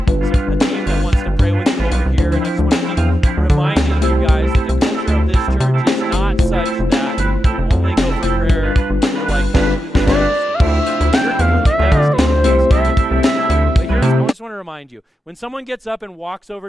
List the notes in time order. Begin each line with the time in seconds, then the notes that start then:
0.07 G1 G3 D4 F4 B4, muted clean electric guitar stroke, kick, closed hi-hat
0.21 G3 B3 F4
0.33 G3 B3 F4, kick, closed hi-hat
0.48 G1, muted clean electric guitar stroke
0.60 muted clean electric guitar stroke, snare, closed hi-hat
0.74 G3 B3 F4
0.86 G1 G3 B3 F4, open hi-hat
1.00 muted clean electric guitar stroke
1.12 G3 B3 F4, kick, closed hi-hat
1.27 G1, muted clean electric guitar stroke
1.39 G2, muted clean electric guitar stroke, kick, closed hi-hat
1.53 G3 B3 F4
1.65 muted clean electric guitar stroke, snare, closed hi-hat
1.79 A1 G3 B3 F4
1.91 B1 G3 B3 F4, closed hi-hat
2.06 C2, muted clean electric guitar stroke
2.17 D2 F3 D4 E4 C5, muted clean electric guitar stroke, kick, closed hi-hat
2.32 F3 C4 E4, closed hi-hat
2.44 F3 C4 E4, closed hi-hat
2.58 D2, muted clean electric guitar stroke
2.71 muted clean electric guitar stroke, snare, closed hi-hat
2.84 F3 C4 E4
2.97 E2 F3 C4 F4, closed hi-hat
3.11 muted clean electric guitar stroke
3.23 F3 C4 E4, kick, closed hi-hat
3.37 D2, muted clean electric guitar stroke
3.50 D3, muted clean electric guitar stroke, kick, closed hi-hat
3.63 F3 C4 E4
3.76 D2, muted clean electric guitar stroke, snare, closed hi-hat
3.90 F3 C4 E4
4.02 C2 A3 C4 E4 G4 A4 C5, closed hi-hat
4.16 muted clean electric guitar stroke
4.28 C2, muted clean electric guitar stroke, kick, closed hi-hat
4.42 C4 E4 A4
4.54 C4 E4 A4, kick, closed hi-hat
4.69 C2, muted clean electric guitar stroke, closed hi-hat
4.81 muted clean electric guitar stroke, snare, closed hi-hat
4.95 C4 E4 A4
5.07 D2 C4 E4 A4, closed hi-hat
5.21 muted clean electric guitar stroke
5.34 C4 E4 A4, kick, closed hi-hat
5.48 C2, muted clean electric guitar stroke
5.60 C3, muted clean electric guitar stroke, closed hi-hat
5.74 C4 E4 A4
5.86 A3 E4 G4 C5, muted clean electric guitar stroke, snare, closed hi-hat
6.00 C4 E4 A4
6.12 G1, muted clean electric guitar stroke, closed hi-hat
6.26 muted clean electric guitar stroke
6.38 F1 A3 E4 F4 C5, muted clean electric guitar stroke, kick, closed hi-hat
6.53 C4 E4 A4
6.65 C4 E4 A4, closed hi-hat
6.79 F1, muted clean electric guitar stroke
6.92 muted clean electric guitar stroke, snare, closed hi-hat
7.05 C4 E4 A4
7.18 G1 C4 E4 B4, closed hi-hat
7.32 muted clean electric guitar stroke
7.44 C4 E4 A4, kick, closed hi-hat
7.58 F1, muted clean electric guitar stroke
7.70 F2, muted clean electric guitar stroke, kick, closed hi-hat
7.84 C4 E4 A4
7.96 F1, muted clean electric guitar stroke, snare, closed hi-hat
8.10 C4 E4 A4
8.23 F1 A3 C4 E4 F4 A4 C5, closed hi-hat
8.37 muted clean electric guitar stroke
8.49 G1 G3 D4 F4 B4, muted clean electric guitar stroke, kick, closed hi-hat
8.63 D4 F4 B4
8.75 D4 F4 B4, kick, closed hi-hat
8.89 G1, muted clean electric guitar stroke
9.02 muted clean electric guitar stroke, snare, closed hi-hat
9.16 D4 F4 B4
9.28 G1 D4 F4 B4, open hi-hat
9.42 muted clean electric guitar stroke
9.54 G1 G3 D4 F4 B4, kick, snare, crash
9.94 G1 G3 D4 F4 B4, kick, snare
10.07 G1 G3 D4 F4 B4 D5, kick, snare, crash
10.54 F5
10.59 D2 C3 F3 A3 C4 D4 E4 F4 C5 E5, kick, crash
10.86 F3 C4 F4, closed hi-hat
11.00 D2 F3 C4 E4, closed hi-hat
11.12 G5, muted clean electric guitar stroke, snare, closed hi-hat
11.26 F3 C4 E4
11.38 E2 F3 C4 E4 F5, closed hi-hat
11.53 muted clean electric guitar stroke
11.65 E5, muted clean electric guitar stroke, kick, closed hi-hat
11.79 D2 F3 C4 F4
11.91 D3 F3 C4 F4, kick, closed hi-hat
12.00 D5
12.06 muted clean electric guitar stroke
12.12 B4
12.18 D2 C5, snare, closed hi-hat
12.32 muted clean electric guitar stroke
12.44 C2 C3 G3 A3 C4 E4 G4 A4 C5, closed hi-hat
12.58 muted clean electric guitar stroke
12.70 C2 C4 E4 A4 E5, kick, closed hi-hat
12.85 closed hi-hat
12.97 C4 E4 A4, kick, closed hi-hat
13.11 C2 C4 E4 A4
13.23 E5, muted clean electric guitar stroke, snare, closed hi-hat
13.37 C4 E4 A4
13.49 D2 C4 E4 A4, closed hi-hat
13.63 muted clean electric guitar stroke
13.75 muted clean electric guitar stroke, kick, closed hi-hat
13.89 C2 C4 E4 B4
14.02 C3 A3 C4 E4 G4 A4 C5, closed hi-hat
14.16 muted clean electric guitar stroke
14.28 D5, muted clean electric guitar stroke, snare, closed hi-hat